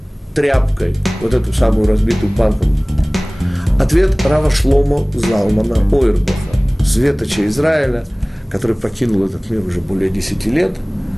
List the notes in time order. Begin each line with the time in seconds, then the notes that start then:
0.54 G1, kick, closed hi-hat
0.68 closed hi-hat
0.80 G1, closed hi-hat
0.94 closed hi-hat
1.06 snare, closed hi-hat
1.21 closed hi-hat
1.31 A#1, closed hi-hat
1.46 closed hi-hat
1.58 G2, kick, closed hi-hat
1.72 closed hi-hat
1.84 kick, closed hi-hat
1.98 G1, closed hi-hat
2.10 G1, snare, closed hi-hat
2.36 C2, kick, closed hi-hat
2.51 closed hi-hat
2.62 D2, kick, closed hi-hat
2.77 closed hi-hat
2.88 D2, closed hi-hat
3.04 closed hi-hat
3.14 snare, closed hi-hat
3.29 closed hi-hat
3.40 F2, closed hi-hat
3.55 closed hi-hat
3.67 C2, kick, closed hi-hat
3.81 closed hi-hat
3.93 kick, closed hi-hat
4.07 A#1, closed hi-hat
4.19 A#1, snare, closed hi-hat
4.45 F1, kick, closed hi-hat
4.60 kick, closed hi-hat
4.71 G1, kick, closed hi-hat
4.86 closed hi-hat
4.97 G1, closed hi-hat
5.12 closed hi-hat
5.23 snare, closed hi-hat
5.38 closed hi-hat
5.49 A#1, closed hi-hat
5.64 closed hi-hat
5.75 G2, kick, closed hi-hat
5.90 closed hi-hat
6.01 kick, closed hi-hat
6.16 G1, closed hi-hat
6.27 G1, snare, closed hi-hat
6.53 C2, kick, closed hi-hat
6.68 closed hi-hat
6.79 D2, kick, closed hi-hat
6.94 closed hi-hat
7.05 D2, closed hi-hat
7.20 closed hi-hat
7.32 snare, closed hi-hat
7.46 closed hi-hat
7.58 F2, closed hi-hat
7.72 closed hi-hat
7.83 C3, kick, closed hi-hat
7.98 closed hi-hat
8.10 kick, closed hi-hat
8.25 C2, closed hi-hat
8.36 C3, snare, closed hi-hat
8.51 C2
8.62 closed hi-hat
8.77 A#1, kick, closed hi-hat